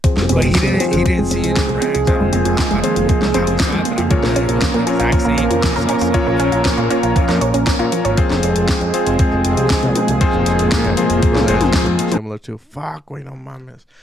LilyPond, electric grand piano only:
\new Staff \with { instrumentName = "Electric grand piano" } { \time 4/4 \key f \minor \tempo 4 = 118 <f c' f' aes' c''>4. <f c' f' aes' c''>2~ <f c' f' aes' c''>8 | <f c' f' aes' c''>4. <f c' f' aes' c''>4 <f c' f' aes' c''>4. | <bes, des' f' bes' des''>4. <bes, des' f' bes' des''>2~ <bes, des' f' bes' des''>8 | <bes, des' f' bes' des''>4. <bes, des' f' bes' des''>4 r8. <bes, des' f' bes' des''>8. |
<f c' f' aes' c''>4. <f c' f' aes' c''>2~ <f c' f' aes' c''>8 | <f c' f' aes' c''>4. <f c' f' aes' c''>4 <f c' f' aes' c''>4. | }